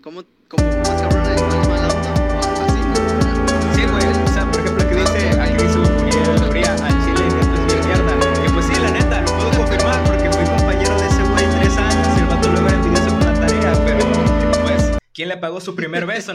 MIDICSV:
0, 0, Header, 1, 5, 480
1, 0, Start_track
1, 0, Tempo, 526316
1, 531, Time_signature, 4, 2, 24, 8
1, 13666, End_track
2, 0, Start_track
2, 0, Title_t, "Grand piano"
2, 0, Program_c, 0, 0
2, 531, Note_on_c, 0, 62, 78
2, 675, Control_c, 0, 64, 127
2, 758, Note_off_c, 0, 62, 0
2, 771, Note_on_c, 0, 67, 64
2, 999, Note_off_c, 0, 67, 0
2, 1011, Note_on_c, 0, 62, 65
2, 1239, Note_off_c, 0, 62, 0
2, 1250, Note_on_c, 0, 71, 61
2, 1478, Note_off_c, 0, 71, 0
2, 1490, Note_on_c, 0, 62, 67
2, 1718, Note_off_c, 0, 62, 0
2, 1729, Note_on_c, 0, 74, 84
2, 1866, Note_off_c, 0, 74, 0
2, 1971, Note_on_c, 0, 62, 66
2, 2199, Note_off_c, 0, 62, 0
2, 2211, Note_on_c, 0, 67, 64
2, 2347, Note_off_c, 0, 67, 0
2, 2451, Note_on_c, 0, 61, 66
2, 2464, Control_c, 0, 64, 0
2, 2630, Control_c, 0, 64, 127
2, 2678, Note_off_c, 0, 61, 0
2, 2689, Note_on_c, 0, 69, 68
2, 2918, Note_off_c, 0, 69, 0
2, 2928, Note_on_c, 0, 61, 66
2, 3157, Note_off_c, 0, 61, 0
2, 3171, Note_on_c, 0, 73, 64
2, 3399, Note_off_c, 0, 73, 0
2, 3410, Note_on_c, 0, 61, 82
2, 3638, Note_off_c, 0, 61, 0
2, 3651, Note_on_c, 0, 67, 65
2, 3879, Note_off_c, 0, 67, 0
2, 3889, Note_on_c, 0, 61, 62
2, 4118, Note_off_c, 0, 61, 0
2, 4129, Note_on_c, 0, 69, 63
2, 4358, Note_off_c, 0, 69, 0
2, 4371, Note_on_c, 0, 62, 72
2, 4381, Control_c, 0, 64, 0
2, 4517, Control_c, 0, 64, 127
2, 4599, Note_off_c, 0, 62, 0
2, 4612, Note_on_c, 0, 74, 90
2, 4748, Note_off_c, 0, 74, 0
2, 4852, Note_on_c, 0, 62, 65
2, 5079, Note_off_c, 0, 62, 0
2, 5091, Note_on_c, 0, 69, 69
2, 5227, Note_off_c, 0, 69, 0
2, 5331, Note_on_c, 0, 62, 68
2, 5559, Note_off_c, 0, 62, 0
2, 5571, Note_on_c, 0, 71, 64
2, 5798, Note_off_c, 0, 71, 0
2, 5811, Note_on_c, 0, 62, 62
2, 6039, Note_off_c, 0, 62, 0
2, 6048, Note_on_c, 0, 74, 67
2, 6277, Note_off_c, 0, 74, 0
2, 6289, Note_on_c, 0, 61, 84
2, 6303, Control_c, 0, 64, 0
2, 6446, Control_c, 0, 64, 127
2, 6518, Note_off_c, 0, 61, 0
2, 6528, Note_on_c, 0, 66, 64
2, 6757, Note_off_c, 0, 66, 0
2, 6769, Note_on_c, 0, 61, 65
2, 6997, Note_off_c, 0, 61, 0
2, 7008, Note_on_c, 0, 69, 65
2, 7237, Note_off_c, 0, 69, 0
2, 7246, Note_on_c, 0, 61, 65
2, 7476, Note_off_c, 0, 61, 0
2, 7489, Note_on_c, 0, 73, 82
2, 7627, Note_off_c, 0, 73, 0
2, 7729, Note_on_c, 0, 61, 67
2, 7958, Note_off_c, 0, 61, 0
2, 7967, Note_on_c, 0, 66, 59
2, 8105, Note_off_c, 0, 66, 0
2, 8210, Note_on_c, 0, 62, 65
2, 8224, Control_c, 0, 64, 0
2, 8394, Control_c, 0, 64, 127
2, 8438, Note_off_c, 0, 62, 0
2, 8449, Note_on_c, 0, 71, 64
2, 8678, Note_off_c, 0, 71, 0
2, 8691, Note_on_c, 0, 62, 68
2, 8919, Note_off_c, 0, 62, 0
2, 8932, Note_on_c, 0, 74, 69
2, 9159, Note_off_c, 0, 74, 0
2, 9173, Note_on_c, 0, 62, 86
2, 9400, Note_off_c, 0, 62, 0
2, 9411, Note_on_c, 0, 67, 67
2, 9638, Note_off_c, 0, 67, 0
2, 9654, Note_on_c, 0, 62, 61
2, 9880, Note_off_c, 0, 62, 0
2, 9892, Note_on_c, 0, 71, 62
2, 10119, Note_off_c, 0, 71, 0
2, 10133, Note_on_c, 0, 61, 67
2, 10141, Control_c, 0, 64, 0
2, 10299, Control_c, 0, 64, 127
2, 10359, Note_off_c, 0, 61, 0
2, 10371, Note_on_c, 0, 73, 85
2, 10508, Note_off_c, 0, 73, 0
2, 10611, Note_on_c, 0, 61, 69
2, 10839, Note_off_c, 0, 61, 0
2, 10851, Note_on_c, 0, 67, 66
2, 10988, Note_off_c, 0, 67, 0
2, 11090, Note_on_c, 0, 61, 70
2, 11318, Note_off_c, 0, 61, 0
2, 11329, Note_on_c, 0, 69, 66
2, 11558, Note_off_c, 0, 69, 0
2, 11570, Note_on_c, 0, 61, 67
2, 11798, Note_off_c, 0, 61, 0
2, 11811, Note_on_c, 0, 73, 67
2, 12039, Note_off_c, 0, 73, 0
2, 12048, Note_on_c, 0, 62, 85
2, 12064, Control_c, 0, 64, 0
2, 12200, Control_c, 0, 64, 127
2, 12277, Note_off_c, 0, 62, 0
2, 12291, Note_on_c, 0, 69, 67
2, 12518, Note_off_c, 0, 69, 0
2, 12529, Note_on_c, 0, 62, 69
2, 12757, Note_off_c, 0, 62, 0
2, 12770, Note_on_c, 0, 71, 67
2, 12998, Note_off_c, 0, 71, 0
2, 13011, Note_on_c, 0, 62, 65
2, 13239, Note_off_c, 0, 62, 0
2, 13250, Note_on_c, 0, 74, 86
2, 13387, Note_off_c, 0, 74, 0
2, 13490, Note_on_c, 0, 62, 61
2, 13666, Note_off_c, 0, 62, 0
2, 13666, End_track
3, 0, Start_track
3, 0, Title_t, "String quartet"
3, 0, Program_c, 1, 48
3, 529, Note_on_c, 1, 62, 62
3, 529, Note_on_c, 1, 67, 75
3, 530, Note_on_c, 1, 52, 69
3, 2430, Note_off_c, 1, 62, 0
3, 2431, Note_off_c, 1, 52, 0
3, 2451, Note_on_c, 1, 57, 65
3, 2452, Note_on_c, 1, 61, 64
3, 4333, Note_off_c, 1, 67, 0
3, 4351, Note_off_c, 1, 57, 0
3, 4352, Note_off_c, 1, 61, 0
3, 4375, Note_on_c, 1, 57, 76
3, 4376, Note_on_c, 1, 62, 75
3, 4378, Note_on_c, 1, 59, 64
3, 6273, Note_off_c, 1, 57, 0
3, 6274, Note_off_c, 1, 62, 0
3, 6275, Note_off_c, 1, 59, 0
3, 6293, Note_on_c, 1, 52, 67
3, 6294, Note_on_c, 1, 69, 78
3, 6295, Note_on_c, 1, 61, 65
3, 8193, Note_off_c, 1, 61, 0
3, 8193, Note_off_c, 1, 69, 0
3, 8205, Note_on_c, 1, 67, 83
3, 8207, Note_on_c, 1, 62, 62
3, 10095, Note_off_c, 1, 52, 0
3, 10109, Note_off_c, 1, 62, 0
3, 10130, Note_on_c, 1, 61, 66
3, 10132, Note_on_c, 1, 57, 75
3, 12011, Note_off_c, 1, 67, 0
3, 12031, Note_off_c, 1, 61, 0
3, 12051, Note_on_c, 1, 59, 69
3, 12051, Note_on_c, 1, 62, 84
3, 13666, Note_off_c, 1, 57, 0
3, 13666, Note_off_c, 1, 59, 0
3, 13666, Note_off_c, 1, 62, 0
3, 13666, End_track
4, 0, Start_track
4, 0, Title_t, "Cello section"
4, 0, Program_c, 2, 48
4, 530, Note_on_c, 2, 40, 74
4, 2426, Note_off_c, 2, 40, 0
4, 2449, Note_on_c, 2, 40, 74
4, 4346, Note_off_c, 2, 40, 0
4, 4372, Note_on_c, 2, 40, 74
4, 6267, Note_off_c, 2, 40, 0
4, 6289, Note_on_c, 2, 40, 77
4, 8185, Note_off_c, 2, 40, 0
4, 8209, Note_on_c, 2, 40, 77
4, 10105, Note_off_c, 2, 40, 0
4, 10130, Note_on_c, 2, 40, 83
4, 12026, Note_off_c, 2, 40, 0
4, 12050, Note_on_c, 2, 40, 80
4, 13666, Note_off_c, 2, 40, 0
4, 13666, End_track
5, 0, Start_track
5, 0, Title_t, "Drums"
5, 529, Note_on_c, 9, 36, 83
5, 533, Note_on_c, 9, 82, 37
5, 620, Note_off_c, 9, 36, 0
5, 624, Note_off_c, 9, 82, 0
5, 651, Note_on_c, 9, 82, 16
5, 742, Note_off_c, 9, 82, 0
5, 773, Note_on_c, 9, 82, 60
5, 864, Note_off_c, 9, 82, 0
5, 892, Note_on_c, 9, 82, 25
5, 983, Note_off_c, 9, 82, 0
5, 1009, Note_on_c, 9, 36, 85
5, 1014, Note_on_c, 9, 82, 35
5, 1101, Note_off_c, 9, 36, 0
5, 1105, Note_off_c, 9, 82, 0
5, 1134, Note_on_c, 9, 82, 17
5, 1225, Note_off_c, 9, 82, 0
5, 1253, Note_on_c, 9, 82, 59
5, 1344, Note_off_c, 9, 82, 0
5, 1372, Note_on_c, 9, 82, 27
5, 1464, Note_off_c, 9, 82, 0
5, 1489, Note_on_c, 9, 36, 76
5, 1493, Note_on_c, 9, 82, 33
5, 1580, Note_off_c, 9, 36, 0
5, 1585, Note_off_c, 9, 82, 0
5, 1613, Note_on_c, 9, 82, 17
5, 1704, Note_off_c, 9, 82, 0
5, 1730, Note_on_c, 9, 82, 62
5, 1821, Note_off_c, 9, 82, 0
5, 1850, Note_on_c, 9, 82, 24
5, 1942, Note_off_c, 9, 82, 0
5, 1969, Note_on_c, 9, 36, 88
5, 1971, Note_on_c, 9, 82, 36
5, 2060, Note_off_c, 9, 36, 0
5, 2062, Note_off_c, 9, 82, 0
5, 2091, Note_on_c, 9, 82, 15
5, 2182, Note_off_c, 9, 82, 0
5, 2209, Note_on_c, 9, 82, 61
5, 2301, Note_off_c, 9, 82, 0
5, 2330, Note_on_c, 9, 82, 28
5, 2422, Note_off_c, 9, 82, 0
5, 2449, Note_on_c, 9, 36, 95
5, 2450, Note_on_c, 9, 82, 37
5, 2540, Note_off_c, 9, 36, 0
5, 2542, Note_off_c, 9, 82, 0
5, 2571, Note_on_c, 9, 82, 17
5, 2662, Note_off_c, 9, 82, 0
5, 2692, Note_on_c, 9, 82, 62
5, 2783, Note_off_c, 9, 82, 0
5, 2813, Note_on_c, 9, 82, 24
5, 2904, Note_off_c, 9, 82, 0
5, 2930, Note_on_c, 9, 36, 89
5, 2931, Note_on_c, 9, 82, 35
5, 3021, Note_off_c, 9, 36, 0
5, 3022, Note_off_c, 9, 82, 0
5, 3053, Note_on_c, 9, 82, 20
5, 3144, Note_off_c, 9, 82, 0
5, 3171, Note_on_c, 9, 82, 61
5, 3262, Note_off_c, 9, 82, 0
5, 3293, Note_on_c, 9, 82, 26
5, 3384, Note_off_c, 9, 82, 0
5, 3410, Note_on_c, 9, 36, 80
5, 3411, Note_on_c, 9, 82, 33
5, 3501, Note_off_c, 9, 36, 0
5, 3502, Note_off_c, 9, 82, 0
5, 3532, Note_on_c, 9, 82, 18
5, 3624, Note_off_c, 9, 82, 0
5, 3653, Note_on_c, 9, 82, 66
5, 3744, Note_off_c, 9, 82, 0
5, 3774, Note_on_c, 9, 82, 24
5, 3865, Note_off_c, 9, 82, 0
5, 3890, Note_on_c, 9, 36, 90
5, 3895, Note_on_c, 9, 82, 38
5, 3982, Note_off_c, 9, 36, 0
5, 3986, Note_off_c, 9, 82, 0
5, 4014, Note_on_c, 9, 82, 17
5, 4105, Note_off_c, 9, 82, 0
5, 4135, Note_on_c, 9, 82, 66
5, 4226, Note_off_c, 9, 82, 0
5, 4255, Note_on_c, 9, 82, 29
5, 4346, Note_off_c, 9, 82, 0
5, 4371, Note_on_c, 9, 36, 90
5, 4373, Note_on_c, 9, 82, 41
5, 4462, Note_off_c, 9, 36, 0
5, 4464, Note_off_c, 9, 82, 0
5, 4494, Note_on_c, 9, 82, 17
5, 4585, Note_off_c, 9, 82, 0
5, 4614, Note_on_c, 9, 82, 68
5, 4706, Note_off_c, 9, 82, 0
5, 4736, Note_on_c, 9, 82, 28
5, 4827, Note_off_c, 9, 82, 0
5, 4851, Note_on_c, 9, 36, 91
5, 4854, Note_on_c, 9, 82, 36
5, 4942, Note_off_c, 9, 36, 0
5, 4945, Note_off_c, 9, 82, 0
5, 4976, Note_on_c, 9, 82, 18
5, 5067, Note_off_c, 9, 82, 0
5, 5095, Note_on_c, 9, 82, 61
5, 5187, Note_off_c, 9, 82, 0
5, 5217, Note_on_c, 9, 82, 29
5, 5308, Note_off_c, 9, 82, 0
5, 5331, Note_on_c, 9, 36, 85
5, 5334, Note_on_c, 9, 82, 37
5, 5422, Note_off_c, 9, 36, 0
5, 5425, Note_off_c, 9, 82, 0
5, 5456, Note_on_c, 9, 82, 18
5, 5548, Note_off_c, 9, 82, 0
5, 5576, Note_on_c, 9, 82, 69
5, 5668, Note_off_c, 9, 82, 0
5, 5696, Note_on_c, 9, 82, 26
5, 5787, Note_off_c, 9, 82, 0
5, 5810, Note_on_c, 9, 36, 93
5, 5814, Note_on_c, 9, 82, 40
5, 5901, Note_off_c, 9, 36, 0
5, 5905, Note_off_c, 9, 82, 0
5, 5934, Note_on_c, 9, 82, 18
5, 6026, Note_off_c, 9, 82, 0
5, 6056, Note_on_c, 9, 82, 65
5, 6147, Note_off_c, 9, 82, 0
5, 6177, Note_on_c, 9, 82, 29
5, 6269, Note_off_c, 9, 82, 0
5, 6289, Note_on_c, 9, 36, 93
5, 6297, Note_on_c, 9, 82, 38
5, 6380, Note_off_c, 9, 36, 0
5, 6389, Note_off_c, 9, 82, 0
5, 6416, Note_on_c, 9, 82, 18
5, 6508, Note_off_c, 9, 82, 0
5, 6534, Note_on_c, 9, 82, 61
5, 6625, Note_off_c, 9, 82, 0
5, 6655, Note_on_c, 9, 82, 26
5, 6746, Note_off_c, 9, 82, 0
5, 6768, Note_on_c, 9, 36, 94
5, 6774, Note_on_c, 9, 82, 37
5, 6859, Note_off_c, 9, 36, 0
5, 6866, Note_off_c, 9, 82, 0
5, 6893, Note_on_c, 9, 82, 19
5, 6984, Note_off_c, 9, 82, 0
5, 7014, Note_on_c, 9, 82, 62
5, 7105, Note_off_c, 9, 82, 0
5, 7133, Note_on_c, 9, 82, 28
5, 7224, Note_off_c, 9, 82, 0
5, 7248, Note_on_c, 9, 36, 81
5, 7255, Note_on_c, 9, 82, 36
5, 7339, Note_off_c, 9, 36, 0
5, 7346, Note_off_c, 9, 82, 0
5, 7375, Note_on_c, 9, 82, 18
5, 7466, Note_off_c, 9, 82, 0
5, 7493, Note_on_c, 9, 82, 68
5, 7585, Note_off_c, 9, 82, 0
5, 7614, Note_on_c, 9, 82, 26
5, 7705, Note_off_c, 9, 82, 0
5, 7728, Note_on_c, 9, 36, 88
5, 7732, Note_on_c, 9, 82, 38
5, 7819, Note_off_c, 9, 36, 0
5, 7823, Note_off_c, 9, 82, 0
5, 7853, Note_on_c, 9, 82, 16
5, 7945, Note_off_c, 9, 82, 0
5, 7974, Note_on_c, 9, 82, 64
5, 8065, Note_off_c, 9, 82, 0
5, 8093, Note_on_c, 9, 82, 28
5, 8184, Note_off_c, 9, 82, 0
5, 8209, Note_on_c, 9, 36, 85
5, 8214, Note_on_c, 9, 82, 39
5, 8300, Note_off_c, 9, 36, 0
5, 8305, Note_off_c, 9, 82, 0
5, 8333, Note_on_c, 9, 82, 18
5, 8424, Note_off_c, 9, 82, 0
5, 8453, Note_on_c, 9, 82, 62
5, 8544, Note_off_c, 9, 82, 0
5, 8572, Note_on_c, 9, 82, 24
5, 8663, Note_off_c, 9, 82, 0
5, 8689, Note_on_c, 9, 36, 87
5, 8691, Note_on_c, 9, 82, 36
5, 8780, Note_off_c, 9, 36, 0
5, 8782, Note_off_c, 9, 82, 0
5, 8813, Note_on_c, 9, 82, 18
5, 8904, Note_off_c, 9, 82, 0
5, 8932, Note_on_c, 9, 82, 62
5, 9024, Note_off_c, 9, 82, 0
5, 9053, Note_on_c, 9, 82, 29
5, 9144, Note_off_c, 9, 82, 0
5, 9169, Note_on_c, 9, 36, 85
5, 9174, Note_on_c, 9, 82, 35
5, 9260, Note_off_c, 9, 36, 0
5, 9265, Note_off_c, 9, 82, 0
5, 9294, Note_on_c, 9, 82, 17
5, 9385, Note_off_c, 9, 82, 0
5, 9414, Note_on_c, 9, 82, 62
5, 9505, Note_off_c, 9, 82, 0
5, 9534, Note_on_c, 9, 82, 25
5, 9626, Note_off_c, 9, 82, 0
5, 9650, Note_on_c, 9, 36, 86
5, 9653, Note_on_c, 9, 82, 37
5, 9741, Note_off_c, 9, 36, 0
5, 9744, Note_off_c, 9, 82, 0
5, 9774, Note_on_c, 9, 82, 17
5, 9865, Note_off_c, 9, 82, 0
5, 9895, Note_on_c, 9, 82, 66
5, 9986, Note_off_c, 9, 82, 0
5, 10016, Note_on_c, 9, 82, 27
5, 10108, Note_off_c, 9, 82, 0
5, 10130, Note_on_c, 9, 36, 83
5, 10135, Note_on_c, 9, 82, 36
5, 10221, Note_off_c, 9, 36, 0
5, 10226, Note_off_c, 9, 82, 0
5, 10257, Note_on_c, 9, 82, 17
5, 10348, Note_off_c, 9, 82, 0
5, 10377, Note_on_c, 9, 82, 59
5, 10468, Note_off_c, 9, 82, 0
5, 10497, Note_on_c, 9, 82, 24
5, 10588, Note_off_c, 9, 82, 0
5, 10610, Note_on_c, 9, 36, 86
5, 10617, Note_on_c, 9, 82, 35
5, 10702, Note_off_c, 9, 36, 0
5, 10708, Note_off_c, 9, 82, 0
5, 10738, Note_on_c, 9, 82, 18
5, 10829, Note_off_c, 9, 82, 0
5, 10858, Note_on_c, 9, 82, 59
5, 10949, Note_off_c, 9, 82, 0
5, 10979, Note_on_c, 9, 82, 26
5, 11070, Note_off_c, 9, 82, 0
5, 11091, Note_on_c, 9, 36, 79
5, 11099, Note_on_c, 9, 82, 34
5, 11182, Note_off_c, 9, 36, 0
5, 11191, Note_off_c, 9, 82, 0
5, 11218, Note_on_c, 9, 82, 17
5, 11309, Note_off_c, 9, 82, 0
5, 11335, Note_on_c, 9, 82, 60
5, 11426, Note_off_c, 9, 82, 0
5, 11456, Note_on_c, 9, 82, 24
5, 11547, Note_off_c, 9, 82, 0
5, 11570, Note_on_c, 9, 36, 85
5, 11574, Note_on_c, 9, 82, 35
5, 11661, Note_off_c, 9, 36, 0
5, 11665, Note_off_c, 9, 82, 0
5, 11697, Note_on_c, 9, 82, 16
5, 11788, Note_off_c, 9, 82, 0
5, 11815, Note_on_c, 9, 82, 63
5, 11906, Note_off_c, 9, 82, 0
5, 11935, Note_on_c, 9, 82, 26
5, 12026, Note_off_c, 9, 82, 0
5, 12050, Note_on_c, 9, 36, 91
5, 12054, Note_on_c, 9, 82, 38
5, 12141, Note_off_c, 9, 36, 0
5, 12145, Note_off_c, 9, 82, 0
5, 12176, Note_on_c, 9, 82, 16
5, 12267, Note_off_c, 9, 82, 0
5, 12296, Note_on_c, 9, 82, 58
5, 12387, Note_off_c, 9, 82, 0
5, 12415, Note_on_c, 9, 82, 25
5, 12507, Note_off_c, 9, 82, 0
5, 12529, Note_on_c, 9, 36, 80
5, 12534, Note_on_c, 9, 82, 34
5, 12620, Note_off_c, 9, 36, 0
5, 12626, Note_off_c, 9, 82, 0
5, 12654, Note_on_c, 9, 82, 17
5, 12745, Note_off_c, 9, 82, 0
5, 12772, Note_on_c, 9, 82, 60
5, 12863, Note_off_c, 9, 82, 0
5, 12894, Note_on_c, 9, 82, 26
5, 12986, Note_off_c, 9, 82, 0
5, 13009, Note_on_c, 9, 36, 84
5, 13014, Note_on_c, 9, 82, 32
5, 13100, Note_off_c, 9, 36, 0
5, 13105, Note_off_c, 9, 82, 0
5, 13134, Note_on_c, 9, 82, 17
5, 13225, Note_off_c, 9, 82, 0
5, 13254, Note_on_c, 9, 82, 64
5, 13345, Note_off_c, 9, 82, 0
5, 13372, Note_on_c, 9, 82, 23
5, 13463, Note_off_c, 9, 82, 0
5, 13489, Note_on_c, 9, 36, 90
5, 13492, Note_on_c, 9, 82, 38
5, 13580, Note_off_c, 9, 36, 0
5, 13583, Note_off_c, 9, 82, 0
5, 13613, Note_on_c, 9, 82, 16
5, 13666, Note_off_c, 9, 82, 0
5, 13666, End_track
0, 0, End_of_file